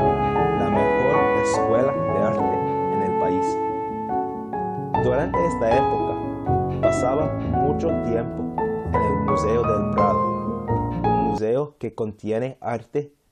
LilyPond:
<<
  \new Staff \with { instrumentName = "Cor anglais" } { \time 3/4 \key b \dorian \tempo 4 = 82 gis'4 b'4 cis''4 | a'2~ a'8 r8 | r2. | r2. |
r2. | }
  \new Staff \with { instrumentName = "Grand piano" } { \time 3/4 \key b \dorian <gis' cis'' e'' gis''>8 <a' d'' fis'' a''>8 <gis' cis'' e'' gis''>8 <cis'' fis'' a'' cis'''>8 \tuplet 3/2 { <a' d'' fis'' a''>4 <gis' cis'' e'' gis''>8 } | <fis' b' d'' fis''>2 <fis' fis''>8 <gis' gis''>8 | <a' a''>8 <b' b''>8 <gis' gis''>4 <fis' fis''>8 <e' e''>8 | <cis' cis''>8 <fis' fis''>8 <e' e''>4 <a' a''>8 <b' b''>8 |
<cis'' cis'''>8 <dis'' dis'''>8 <c'' c'''>4 <ais' ais''>8 <gis' gis''>8 | }
  \new Staff \with { instrumentName = "Grand piano" } { \time 3/4 \key b \dorian cis,16 gis,16 e16 b16 cis'16 e'16 cis'16 e'16 cis'16 b16 e16 gis,16 | fis,16 cis16 fis16 a16 cis'16 e'16 cis'16 a16 cis'16 a16 fis16 cis16 | \tuplet 3/2 { b,,8 fis,8 b8 cis'8 e'8 cis'8 fis,,8 cis8 <cis' e'>8 } | \tuplet 3/2 { a,,8 e,8 a8 b8 e'8 b8 a8 e,8 cis8 } |
\tuplet 3/2 { dis,8 ais,8 gis8 ais8 eis'8 ais8 ais,,8 eis8 <cis' eis'>8 } | }
>>